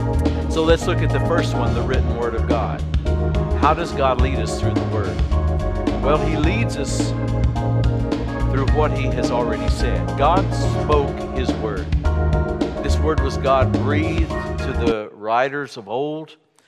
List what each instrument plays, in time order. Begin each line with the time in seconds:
Already playing: tonewheel organ A#3 C#4 D#4 G#4 A#4
0.13 upright bass D#2, closed hi-hat
0.25 snare, closed hi-hat
0.42 closed hi-hat
0.54 upright bass A#1, open hi-hat
0.70 kick
0.81 upright bass A#1, tonewheel organ A#3 C#4 D#4 G#4 D#5, closed hi-hat
0.98 closed hi-hat
1.09 tonewheel organ A#3 C#4 D#4 G#4 D#5, closed hi-hat
1.25 upright bass A#1, closed hi-hat
1.38 snare, closed hi-hat
1.54 tonewheel organ A#3 C#4 D#4 G#4 A#4, snare, closed hi-hat
1.65 upright bass D#2, tonewheel organ G#3 D#4 F4 F#4 C#5, open hi-hat
1.82 closed hi-hat
1.94 upright bass D#2, kick, closed hi-hat
2.10 closed hi-hat
2.22 muted upright bass stroke, closed hi-hat
2.37 upright bass D#2, closed hi-hat
2.50 snare, closed hi-hat
2.78 upright bass D#2, closed hi-hat
2.94 kick, closed hi-hat
3.05 upright bass D#2, tonewheel organ G#3 D#4 F4 F#4 A#4, closed hi-hat
3.34 tonewheel organ G#3 D#4 F4 F#4 G#4, kick, closed hi-hat
3.50 upright bass D#2, closed hi-hat
3.63 snare, closed hi-hat
3.78 tonewheel organ G#3 D#4 F4 F#4 G#4, muted upright bass stroke, closed hi-hat
3.91 upright bass D#2, closed hi-hat
4.19 upright bass D#2, tonewheel organ G#3 D#4 F4 F#4 C#5, kick, closed hi-hat
4.35 closed hi-hat
4.48 closed hi-hat
4.62 upright bass G#2, closed hi-hat
4.76 snare, closed hi-hat
4.91 snare, closed hi-hat
5.03 upright bass D#2, snare, open hi-hat
5.19 kick, snare
5.31 upright bass D#2, tonewheel organ G#3 D#4 F4 F#4 C#5, closed hi-hat
5.47 closed hi-hat
5.59 upright bass F#1, tonewheel organ G#3 D#4 F4 F#4 C#5, closed hi-hat
5.75 closed hi-hat
5.87 upright bass G#1, snare, closed hi-hat
6.03 tonewheel organ G#3 D#4 F4 F#4 G#4, closed hi-hat
6.15 upright bass A#1, open hi-hat
6.31 snare, closed hi-hat
6.44 upright bass A#1, tonewheel organ A#3 C#4 D#4 G#4 C5, kick, closed hi-hat
6.59 closed hi-hat
6.72 muted upright bass stroke, closed hi-hat
6.87 upright bass A#1, closed hi-hat
6.99 snare, closed hi-hat
7.28 upright bass A#1, closed hi-hat
7.44 kick, closed hi-hat
7.55 upright bass A#1, tonewheel organ A#3 C#4 D#4 G#4 C5, closed hi-hat
7.84 tonewheel organ A#3 C#4 D#4 G#4 A#4, kick, closed hi-hat
7.99 upright bass A#1, closed hi-hat
8.12 snare, closed hi-hat
8.27 tonewheel organ A#3 C#4 D#4 G#4 C#5, muted upright bass stroke, snare, closed hi-hat
8.40 upright bass A#1, closed hi-hat
8.56 snare
8.67 upright bass A#1, tonewheel organ A#3 C#4 D#4 G#4 D#5, kick, closed hi-hat
8.84 closed hi-hat
8.96 closed hi-hat
9.11 upright bass D#2, closed hi-hat
9.24 snare, closed hi-hat
9.40 closed hi-hat
9.52 upright bass A#1, open hi-hat
9.68 kick
9.79 upright bass A#1, tonewheel organ A#3 C#4 D#4 G#4 C5, closed hi-hat
9.96 closed hi-hat
10.07 tonewheel organ A#3 C#4 D#4 G#4 C5, closed hi-hat
10.24 upright bass A#1, closed hi-hat
10.37 snare, closed hi-hat
10.51 tonewheel organ A#3 C#4 D#4 G#4 C#5, closed hi-hat
10.63 upright bass D#2, tonewheel organ G#3 D#4 F4 F#4 C#5, open hi-hat
10.80 closed hi-hat
10.92 upright bass D#2, kick, closed hi-hat
11.08 closed hi-hat
11.20 muted upright bass stroke, closed hi-hat
11.36 upright bass D#2, closed hi-hat
11.48 snare, closed hi-hat
11.77 upright bass D#2, snare, closed hi-hat
11.92 kick, closed hi-hat
12.04 upright bass D#2, tonewheel organ G#3 D#4 F4 F#4 A#4, closed hi-hat
12.32 tonewheel organ G#3 D#4 F4 F#4 A#4, kick, closed hi-hat
12.48 upright bass D#2, closed hi-hat
12.61 snare, closed hi-hat
12.76 tonewheel organ G#3 D#4 F4 F#4 C#5, muted upright bass stroke, closed hi-hat
12.88 upright bass D#2, closed hi-hat
13.17 upright bass D#2, tonewheel organ G#3 D#4 F4 F#4 C#5, kick, closed hi-hat
13.34 closed hi-hat
13.46 closed hi-hat
13.61 upright bass G#2, closed hi-hat
13.74 snare, closed hi-hat
13.90 closed hi-hat
14.02 upright bass D#2, open hi-hat
14.18 kick
14.30 upright bass D#2, tonewheel organ G#3 D#4 F4 F#4 D#5, closed hi-hat
14.46 closed hi-hat
14.58 tonewheel organ G#3 D#4 F4 F#4 A#4 G#5, closed hi-hat
14.74 upright bass D#2, closed hi-hat
14.87 upright bass G#1, tonewheel organ F5, snare, closed hi-hat